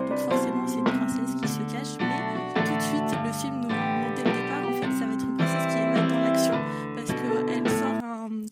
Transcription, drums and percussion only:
0.30 closed hi-hat medium
0.86 snare medium
0.86 closed hi-hat medium
1.43 kick loud
1.43 closed hi-hat medium
1.99 closed hi-hat medium
2.56 snare medium
2.56 closed hi-hat medium
3.12 kick loud
3.12 closed hi-hat medium
3.69 closed hi-hat medium
4.25 snare medium
4.25 closed hi-hat medium
4.82 kick loud
4.82 closed hi-hat medium
5.39 closed hi-hat medium
5.96 snare medium
5.96 closed hi-hat medium
6.52 kick loud
6.52 closed hi-hat medium
7.09 closed hi-hat medium
7.65 snare medium
7.65 closed hi-hat medium

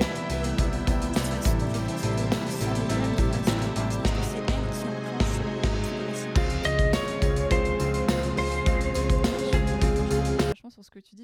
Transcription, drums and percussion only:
0.01 snare loud
0.01 tambourine medium
0.15 closed hi-hat medium
0.30 closed hi-hat medium
0.30 tambourine medium
0.44 closed hi-hat medium
0.58 kick medium
0.58 closed hi-hat medium
0.58 tambourine soft
0.73 closed hi-hat soft
0.87 kick loud
0.87 closed hi-hat medium
0.87 tambourine medium
1.02 closed hi-hat medium
1.16 snare loud
1.16 tambourine medium
1.31 closed hi-hat medium
1.45 kick loud
1.45 closed hi-hat medium
1.59 closed hi-hat soft
1.74 closed hi-hat medium
1.74 tambourine soft
1.88 closed hi-hat soft
2.02 closed hi-hat medium
2.02 tambourine soft
2.17 closed hi-hat medium
2.32 snare loud
2.32 tambourine medium
2.46 closed hi-hat medium
2.61 closed hi-hat medium
2.61 tambourine medium
2.75 closed hi-hat medium
2.90 closed hi-hat medium
3.04 closed hi-hat soft
3.18 kick medium
3.18 closed hi-hat medium
3.18 tambourine soft
3.33 closed hi-hat medium
3.47 snare loud
3.47 tambourine medium
3.62 closed hi-hat medium
3.76 closed hi-hat medium
3.90 closed hi-hat soft
4.05 kick loud
4.05 snare loud
4.05 crash medium
4.48 kick loud
4.48 snare loud
5.20 kick loud
5.20 snare loud
5.63 kick loud
5.63 snare loud
5.63 crash medium
6.36 kick loud
6.36 crash medium
6.36 tambourine soft
6.50 closed hi-hat medium
6.63 closed hi-hat medium
6.63 tambourine medium
6.79 kick medium
6.79 closed hi-hat medium
6.93 snare loud
6.93 tambourine medium
7.08 closed hi-hat medium
7.22 kick medium
7.22 closed hi-hat medium
7.22 tambourine medium
7.36 closed hi-hat medium
7.50 kick loud
7.50 closed hi-hat loud
7.50 tambourine soft
7.65 closed hi-hat soft
7.79 closed hi-hat medium
7.79 tambourine medium
7.94 closed hi-hat medium
8.09 snare loud
8.09 tambourine medium
8.23 closed hi-hat medium
8.37 open hi-hat medium
8.37 tambourine soft
8.52 closed hi-hat soft
8.66 kick loud
8.66 closed hi-hat medium
8.66 tambourine medium
8.81 closed hi-hat medium
8.94 closed hi-hat medium
8.94 tambourine medium
9.10 kick medium
9.10 closed hi-hat medium
9.24 snare loud
9.24 tambourine medium
9.39 closed hi-hat medium
9.53 kick loud
9.53 closed hi-hat medium
9.53 tambourine medium
9.67 closed hi-hat medium
9.81 kick loud
9.81 closed hi-hat loud
9.81 tambourine soft
9.96 closed hi-hat soft
10.10 closed hi-hat medium
10.10 tambourine medium
10.25 closed hi-hat medium
10.39 snare loud
10.39 tambourine medium

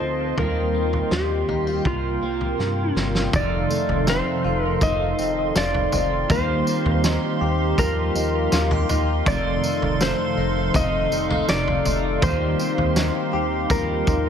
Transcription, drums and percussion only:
0.38 floor tom loud
0.93 floor tom medium
1.11 snare loud
1.49 floor tom medium
1.85 kick medium
1.85 floor tom medium
2.41 floor tom medium
2.59 snare soft
2.96 snare medium
3.15 snare medium
3.33 kick loud
3.33 floor tom loud
3.33 tambourine medium
3.71 tambourine medium
3.89 floor tom medium
4.07 snare loud
4.07 tambourine medium
4.81 kick medium
4.81 floor tom medium
4.81 tambourine medium
5.19 tambourine medium
5.56 snare loud
5.56 tambourine medium
5.75 floor tom medium
5.92 floor tom medium
5.92 tambourine medium
6.30 kick medium
6.30 floor tom loud
6.30 tambourine medium
6.67 tambourine medium
6.86 floor tom medium
7.04 snare loud
7.04 tambourine medium
7.78 kick medium
7.78 floor tom medium
7.78 tambourine medium
8.15 tambourine medium
8.52 snare loud
8.52 tambourine medium
8.71 floor tom medium
8.89 floor tom medium
8.89 tambourine medium
9.26 kick loud
9.26 floor tom loud
9.26 tambourine medium
9.64 tambourine medium
9.82 floor tom medium
10.01 snare loud
10.01 tambourine medium
10.74 kick medium
10.74 floor tom medium
10.74 tambourine medium
11.12 tambourine medium
11.30 floor tom medium
11.49 snare loud
11.49 tambourine medium
11.68 floor tom medium
11.85 floor tom medium
11.85 tambourine medium
12.22 kick medium
12.22 floor tom loud
12.22 tambourine medium
12.59 tambourine medium
12.78 floor tom medium
12.96 snare loud
12.96 tambourine medium
13.70 kick medium
13.70 floor tom medium
13.70 tambourine medium
14.07 kick medium
14.07 tambourine medium

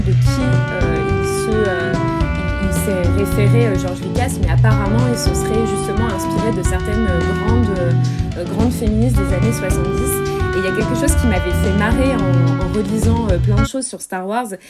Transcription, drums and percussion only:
0.12 ride medium
0.25 kick medium
0.25 hi-hat pedal medium
0.40 snare soft
0.40 ride medium
0.53 snare medium
0.53 ride medium
0.68 ride medium
0.81 kick medium
0.81 snare soft
0.81 hi-hat pedal medium
0.96 ride medium
1.09 ride medium
1.24 ride medium
1.37 hi-hat pedal medium
1.52 ride medium
1.65 ride medium
1.80 ride medium
1.93 snare medium
1.93 hi-hat pedal medium
2.08 ride soft
2.21 kick medium
2.21 ride medium
2.35 ride medium
2.48 kick medium
2.48 hi-hat pedal medium
2.63 ride medium
2.76 snare medium
2.76 ride medium
2.91 ride soft
3.04 kick medium
3.04 hi-hat pedal medium
3.18 ride soft
3.32 ride medium
3.47 ride soft
3.60 snare soft
3.60 hi-hat pedal medium
3.75 ride medium
3.88 ride medium
4.02 ride soft
4.15 snare medium
4.15 hi-hat pedal medium
4.30 ride soft
4.43 kick medium
4.43 ride medium
4.58 ride medium
4.71 kick medium
4.71 hi-hat pedal medium
4.86 ride medium
4.98 snare medium
4.98 ride medium
5.14 ride soft
5.26 kick medium
5.26 hi-hat pedal medium
5.41 ride medium
5.54 ride medium
5.69 ride medium
5.83 snare soft
5.83 hi-hat pedal medium
5.97 ride medium
6.09 ride medium
6.25 ride medium
6.37 snare medium
6.37 hi-hat pedal medium
6.52 ride medium
6.65 kick medium
6.65 ride medium
6.80 ride medium
6.93 kick medium
6.93 hi-hat pedal medium
7.08 ride medium
7.21 snare medium
7.21 ride medium
7.35 ride medium
7.48 kick medium
7.48 hi-hat pedal medium
7.63 ride medium
7.76 ride medium
7.91 ride medium
8.04 hi-hat pedal medium
8.19 ride medium
8.32 ride medium
8.46 ride soft
8.59 snare medium
8.59 hi-hat pedal medium
8.74 ride medium
8.87 kick medium
8.87 ride medium
9.02 ride medium
9.14 kick medium
9.14 hi-hat pedal medium
9.30 snare soft
9.30 ride soft
9.42 snare medium
9.42 ride medium
9.57 ride soft
9.70 kick medium
9.70 snare soft
9.70 hi-hat pedal medium
9.85 ride medium
9.97 ride medium
10.12 ride medium
10.25 hi-hat pedal medium
10.40 ride medium
10.53 ride medium
10.68 ride medium
10.80 snare medium
10.80 hi-hat pedal medium
10.95 ride medium
11.08 kick medium
11.08 ride medium
11.23 ride medium
11.35 kick medium
11.35 hi-hat pedal medium
11.50 ride medium
11.64 snare medium
11.64 ride medium
11.78 ride medium
11.91 kick medium
11.91 hi-hat pedal medium
12.06 ride medium
12.19 ride medium
12.33 ride medium
12.46 hi-hat pedal medium
12.61 ride medium
12.74 ride medium
12.89 ride medium
13.02 snare loud
13.02 hi-hat pedal medium
13.16 ride medium
13.29 kick loud
13.29 ride medium
13.44 ride soft
13.57 kick medium
13.57 hi-hat pedal medium

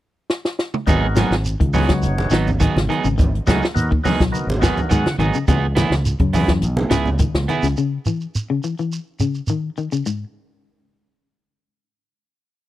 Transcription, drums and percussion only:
0.30 snare medium
0.45 snare medium
0.59 snare medium
0.74 mid tom medium
0.87 kick medium
0.87 closed hi-hat medium
0.87 low conga medium
0.87 shekere medium
1.16 snare medium
1.16 closed hi-hat soft
1.16 high conga medium
1.16 shekere medium
1.31 snare medium
1.31 closed hi-hat soft
1.31 shekere soft
1.45 closed hi-hat medium
1.45 shekere medium
1.61 kick medium
1.61 closed hi-hat soft
1.74 open hi-hat medium
1.74 high conga medium
1.74 low conga medium
1.74 shekere medium
1.89 kick medium
1.89 snare medium
1.89 closed hi-hat soft
1.89 shekere soft
2.02 closed hi-hat medium
2.02 high conga medium
2.02 shekere medium
2.18 closed hi-hat soft
2.18 high conga medium
2.30 snare medium
2.30 closed hi-hat soft
2.30 shekere medium
2.47 low conga medium
2.47 shekere soft
2.60 kick medium
2.60 closed hi-hat medium
2.60 shekere medium
2.77 snare medium
2.77 high conga medium
2.89 closed hi-hat soft
2.89 shekere soft
3.04 closed hi-hat soft
3.04 shekere medium
3.19 kick medium
3.19 closed hi-hat medium
3.19 low conga medium
3.19 shekere medium
3.35 closed hi-hat soft
3.47 kick medium
3.47 snare medium
3.47 closed hi-hat soft
3.47 high conga medium
3.47 shekere medium
3.62 snare medium
3.62 shekere soft
3.76 closed hi-hat medium
3.76 shekere medium
3.92 kick medium
4.05 open hi-hat medium
4.05 high conga medium
4.05 low conga medium
4.05 shekere medium
4.21 kick medium
4.21 snare medium
4.21 closed hi-hat soft
4.21 shekere soft
4.34 closed hi-hat medium
4.34 high conga medium
4.34 shekere medium
4.49 closed hi-hat soft
4.49 high conga medium
4.62 kick medium
4.62 snare medium
4.62 closed hi-hat soft
4.62 shekere medium
4.77 closed hi-hat soft
4.77 low conga medium
4.77 shekere soft
4.91 kick medium
4.91 closed hi-hat medium
4.91 shekere medium
5.06 snare medium
5.06 closed hi-hat soft
5.06 high conga medium
5.20 closed hi-hat soft
5.20 high conga medium
5.20 shekere soft
5.34 closed hi-hat soft
5.34 shekere medium
5.48 kick medium
5.48 closed hi-hat medium
5.48 low conga medium
5.48 shekere medium
5.77 snare medium
5.77 closed hi-hat soft
5.77 high conga loud
5.77 shekere medium
5.92 snare medium
5.92 closed hi-hat soft
5.92 high conga medium
5.92 shekere soft
6.05 closed hi-hat medium
6.05 shekere medium
6.19 kick medium
6.19 closed hi-hat soft
6.33 open hi-hat medium
6.33 high conga medium
6.33 low conga medium
6.33 shekere medium
6.48 kick medium
6.48 snare medium
6.48 closed hi-hat soft
6.48 shekere soft
6.62 closed hi-hat medium
6.62 shekere medium
6.77 closed hi-hat soft
6.77 high conga loud
6.90 snare medium
6.90 closed hi-hat soft
6.90 shekere medium
7.05 low conga medium
7.05 shekere soft
7.19 kick medium
7.19 closed hi-hat medium
7.19 shekere medium
7.35 snare medium
7.35 high conga medium
7.48 closed hi-hat medium
7.48 high conga medium
7.48 shekere soft
7.63 snare soft
7.63 closed hi-hat soft
7.63 shekere medium
7.77 shekere medium
8.06 shekere medium
8.21 shekere soft
8.35 shekere medium
8.63 shekere medium
8.78 shekere soft
8.92 shekere medium
9.20 shekere medium
9.34 shekere soft
9.47 shekere medium
9.77 shekere soft
9.92 shekere medium
10.06 shekere medium

